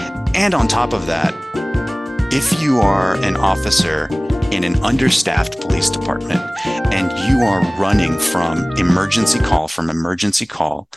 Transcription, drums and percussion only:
0.16 shaker
0.27 kick, closed hi-hat, low conga, shaker
0.46 closed hi-hat, shaker
0.59 kick, crash, shaker
0.78 shaker
0.91 closed hi-hat, high conga, shaker
1.10 closed hi-hat, shaker
1.23 snare, shaker
1.42 closed hi-hat, shaker
1.54 closed hi-hat, high conga, low conga, shaker
1.74 kick, closed hi-hat, shaker
1.87 closed hi-hat, shaker
2.06 closed hi-hat, shaker
2.19 kick, closed hi-hat, shaker
2.37 closed hi-hat, high conga, shaker
2.51 snare, shaker
2.69 closed hi-hat, shaker
2.82 kick, closed hi-hat, low conga, shaker
3.01 closed hi-hat, shaker
3.14 closed hi-hat, shaker
3.34 closed hi-hat, shaker
3.46 closed hi-hat, high conga, shaker
3.66 closed hi-hat, shaker
3.79 snare, shaker
3.97 closed hi-hat, shaker
4.10 closed hi-hat, high conga, low conga, shaker
4.30 kick, closed hi-hat, shaker
4.42 kick, closed hi-hat, shaker
4.61 shaker
4.74 kick, closed hi-hat, shaker
4.93 snare, closed hi-hat, high conga, shaker
5.07 snare, shaker
5.27 shaker
5.37 kick, closed hi-hat, low conga, shaker
5.56 closed hi-hat, shaker
5.70 kick, closed hi-hat, shaker
5.89 closed hi-hat, shaker
6.01 closed hi-hat, high conga, shaker
6.21 closed hi-hat, shaker
6.34 snare, shaker
6.52 shaker
6.65 closed hi-hat, high conga, low conga, shaker
6.85 kick, closed hi-hat, shaker
6.97 closed hi-hat, shaker
7.16 closed hi-hat, shaker
7.29 kick, closed hi-hat, shaker
7.47 closed hi-hat, high conga, shaker
7.61 snare, shaker
7.79 closed hi-hat, shaker
7.92 kick, closed hi-hat, low conga, shaker
8.11 closed hi-hat, shaker
8.24 closed hi-hat, shaker
8.44 closed hi-hat, shaker
8.56 closed hi-hat, high conga, shaker
8.76 closed hi-hat, shaker
8.88 snare, high conga, low conga, shaker
9.07 shaker
9.19 closed hi-hat, high conga, low conga, shaker
9.40 kick, closed hi-hat, shaker
9.52 kick, closed hi-hat, shaker

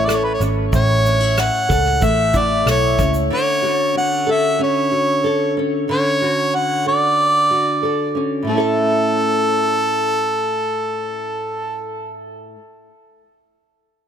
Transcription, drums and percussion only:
0.09 cross-stick, shaker
0.41 shaker
0.73 kick, shaker
1.06 shaker
1.38 cross-stick, shaker
1.70 kick, shaker
1.86 cross-stick
2.02 kick, shaker
2.34 kick, shaker
2.67 cross-stick, shaker
2.99 kick, shaker
3.14 shaker

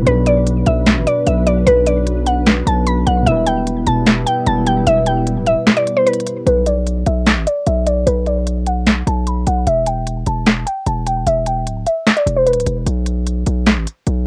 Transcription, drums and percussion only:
0.07 closed hi-hat
0.26 closed hi-hat
0.47 closed hi-hat
0.66 closed hi-hat
0.86 finger snap, snare, closed hi-hat
1.07 closed hi-hat
1.27 closed hi-hat
1.47 closed hi-hat
1.67 closed hi-hat
1.87 closed hi-hat
2.07 closed hi-hat
2.27 closed hi-hat
2.47 finger snap, snare, closed hi-hat
2.67 closed hi-hat
2.87 closed hi-hat
3.07 closed hi-hat
3.27 closed hi-hat
3.46 closed hi-hat
3.67 closed hi-hat
3.86 closed hi-hat
4.06 finger snap, snare, closed hi-hat
4.27 closed hi-hat
4.47 closed hi-hat
4.67 closed hi-hat
4.87 closed hi-hat
5.06 closed hi-hat
5.27 closed hi-hat
5.46 closed hi-hat
5.67 finger snap, snare, closed hi-hat
5.77 closed hi-hat
5.87 closed hi-hat
6.07 closed hi-hat
6.13 closed hi-hat
6.20 closed hi-hat
6.27 closed hi-hat
6.47 closed hi-hat
6.66 closed hi-hat
6.87 closed hi-hat
7.06 closed hi-hat
7.27 finger snap, snare, closed hi-hat
7.47 closed hi-hat
7.67 closed hi-hat
7.87 closed hi-hat
8.07 closed hi-hat
8.26 closed hi-hat
8.47 closed hi-hat
8.66 closed hi-hat
8.86 finger snap, snare, closed hi-hat
9.07 closed hi-hat
9.27 closed hi-hat
9.47 closed hi-hat
9.67 closed hi-hat
9.86 closed hi-hat
10.07 closed hi-hat
10.26 closed hi-hat
10.46 finger snap, snare, closed hi-hat
10.67 closed hi-hat
10.87 closed hi-hat
11.07 closed hi-hat
11.27 closed hi-hat
11.46 closed hi-hat
11.67 closed hi-hat
11.86 closed hi-hat
12.07 finger snap, snare, closed hi-hat
12.17 closed hi-hat
12.27 closed hi-hat
12.47 closed hi-hat
12.53 closed hi-hat
12.60 closed hi-hat
12.67 closed hi-hat
12.87 closed hi-hat
13.06 closed hi-hat
13.27 closed hi-hat
13.46 closed hi-hat
13.66 finger snap, snare, closed hi-hat
13.87 closed hi-hat
14.07 closed hi-hat

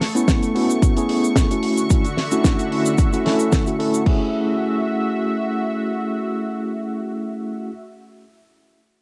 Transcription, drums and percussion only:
0.01 snare, open hi-hat
0.15 closed hi-hat, cabasa
0.28 kick, snare, closed hi-hat, cabasa
0.43 closed hi-hat, cabasa
0.56 open hi-hat
0.69 closed hi-hat, cabasa
0.82 kick, closed hi-hat, cabasa
0.97 closed hi-hat, cabasa
1.09 open hi-hat
1.24 closed hi-hat, cabasa
1.36 kick, snare, closed hi-hat, cabasa
1.51 closed hi-hat, cabasa
1.63 open hi-hat
1.77 closed hi-hat, cabasa
1.90 kick, closed hi-hat, cabasa
2.04 closed hi-hat, cabasa
2.17 snare, open hi-hat
2.31 closed hi-hat, cabasa
2.44 kick, snare, closed hi-hat, cabasa
2.59 closed hi-hat, cabasa
2.72 open hi-hat
2.86 closed hi-hat, cabasa
2.98 kick, closed hi-hat, cabasa
3.13 closed hi-hat, cabasa
3.26 snare, open hi-hat
3.39 closed hi-hat, cabasa
3.52 kick, snare, closed hi-hat, cabasa
3.67 closed hi-hat, cabasa
3.80 open hi-hat
3.94 closed hi-hat, cabasa
4.06 kick, crash

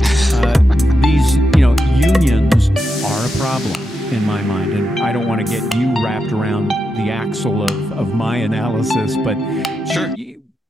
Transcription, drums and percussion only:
0.06 closed hi-hat
0.30 closed hi-hat
0.43 cross-stick
0.55 kick, closed hi-hat
0.79 closed hi-hat
1.28 closed hi-hat
1.53 kick
1.78 finger snap, closed hi-hat
2.02 closed hi-hat
2.09 closed hi-hat
2.15 cross-stick, closed hi-hat
2.21 closed hi-hat
2.27 closed hi-hat
2.52 kick, cross-stick, closed hi-hat
3.75 finger snap
5.47 open hi-hat
5.72 finger snap
7.68 finger snap
9.65 finger snap

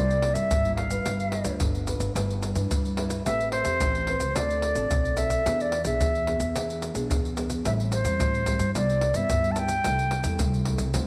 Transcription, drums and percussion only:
0.10 pandeiro, shaker
0.22 pandeiro
0.35 pandeiro, shaker
0.51 pandeiro, shaker, surdo
0.65 pandeiro, shaker
0.77 pandeiro
0.90 pandeiro, shaker
1.06 pandeiro, shaker, surdo
1.20 pandeiro, shaker
1.32 pandeiro
1.45 pandeiro, shaker
1.60 pandeiro, shaker, surdo
1.75 pandeiro, shaker
1.87 pandeiro, shaker, surdo
2.00 pandeiro, shaker
2.16 pandeiro, shaker, surdo
2.30 pandeiro, shaker
2.43 pandeiro, shaker
2.55 pandeiro, shaker
2.71 pandeiro, shaker, surdo
2.85 pandeiro, shaker
2.97 pandeiro
3.10 pandeiro, shaker
3.26 pandeiro, shaker, surdo
3.40 pandeiro, shaker
3.52 pandeiro
3.65 pandeiro, shaker
3.80 pandeiro, shaker, surdo
3.95 pandeiro, shaker
4.07 pandeiro
4.20 pandeiro, shaker
4.36 pandeiro, shaker, surdo
4.50 pandeiro, shaker
4.62 pandeiro
4.75 pandeiro, shaker
4.91 pandeiro, shaker, surdo
5.05 pandeiro, shaker
5.17 pandeiro, shaker
5.30 pandeiro, shaker
5.46 pandeiro, shaker, surdo
5.60 pandeiro, shaker
5.72 pandeiro
5.85 pandeiro, shaker
6.01 pandeiro, shaker, surdo
6.15 pandeiro, shaker
6.27 pandeiro
6.40 pandeiro, shaker
6.56 pandeiro, shaker, surdo
6.70 pandeiro, shaker
6.82 pandeiro, shaker
6.95 pandeiro, shaker
7.11 pandeiro, shaker, surdo
7.25 pandeiro, shaker
7.37 pandeiro, shaker
7.50 pandeiro, shaker
7.65 pandeiro, shaker, surdo
7.80 pandeiro, shaker
7.92 pandeiro, shaker
8.05 pandeiro, shaker
8.20 pandeiro, shaker, surdo
8.34 pandeiro, shaker
8.46 pandeiro, shaker, surdo
8.59 pandeiro, shaker
8.75 pandeiro, shaker, surdo
8.89 pandeiro, shaker
9.01 pandeiro
9.14 pandeiro, shaker
9.30 pandeiro, shaker, surdo
9.44 pandeiro, shaker
9.56 pandeiro, shaker
9.68 pandeiro, shaker
9.84 pandeiro, shaker, surdo
9.99 pandeiro, shaker
10.11 pandeiro
10.24 pandeiro, shaker
10.39 pandeiro, shaker, surdo
10.54 pandeiro, shaker
10.65 pandeiro
10.78 pandeiro, shaker
10.94 pandeiro, shaker, surdo

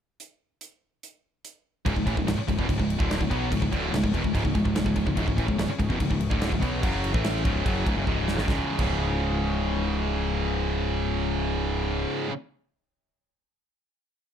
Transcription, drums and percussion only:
0.20 closed hi-hat
0.61 closed hi-hat
1.03 closed hi-hat
1.45 closed hi-hat
1.86 kick, crash
1.96 kick
2.07 kick, crash
2.17 kick
2.28 snare, crash
2.48 kick, crash
2.59 kick
2.69 kick, crash
2.79 kick
2.90 crash
3.00 kick
3.11 snare, crash
3.21 kick
3.31 kick, crash
3.52 kick, crash
3.62 kick
3.73 kick, crash
3.94 snare, crash
4.04 kick
4.14 kick, crash
4.24 kick
4.35 kick, crash
4.45 kick
4.55 kick, crash
4.65 kick
4.76 snare, crash
4.86 kick
4.96 kick, crash
5.07 kick
5.17 kick, crash
5.28 kick
5.38 kick, crash
5.48 kick
5.59 snare, crash
5.80 kick, crash
5.90 kick
6.00 kick, crash
6.11 kick
6.20 crash
6.31 kick
6.41 snare, crash
6.52 kick
6.62 kick, crash
6.83 kick, crash
7.04 crash
7.14 kick
7.24 snare, crash
7.45 kick, crash
7.66 kick, crash
7.86 kick, crash
8.07 kick
8.28 snare
8.38 snare
8.48 kick, snare
8.79 kick, crash

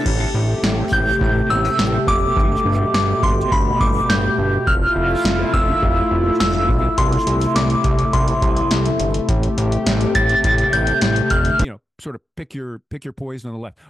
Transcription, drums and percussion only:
0.06 kick, crash
0.64 snare
0.92 kick
1.21 kick
1.79 snare
2.07 kick
2.37 kick
2.94 snare
3.23 kick
3.52 kick
3.81 kick
4.10 snare
4.67 kick
5.25 snare
5.54 kick
5.83 kick
6.40 snare
6.69 kick
6.98 kick, closed hi-hat
7.13 closed hi-hat
7.27 closed hi-hat
7.41 closed hi-hat
7.56 snare, closed hi-hat
7.70 closed hi-hat
7.84 kick, closed hi-hat
7.99 closed hi-hat
8.13 kick, closed hi-hat
8.28 closed hi-hat
8.42 kick, closed hi-hat
8.57 closed hi-hat
8.71 snare, closed hi-hat
8.86 closed hi-hat
9.00 closed hi-hat
9.14 closed hi-hat
9.29 kick, closed hi-hat
9.43 closed hi-hat
9.58 closed hi-hat
9.72 closed hi-hat
9.86 snare, closed hi-hat
10.01 closed hi-hat
10.15 kick, closed hi-hat
10.29 closed hi-hat
10.44 kick, closed hi-hat
10.58 closed hi-hat
10.73 closed hi-hat
10.87 closed hi-hat
11.01 snare, closed hi-hat
11.16 closed hi-hat
11.30 kick, closed hi-hat
11.45 closed hi-hat
11.59 kick, closed hi-hat

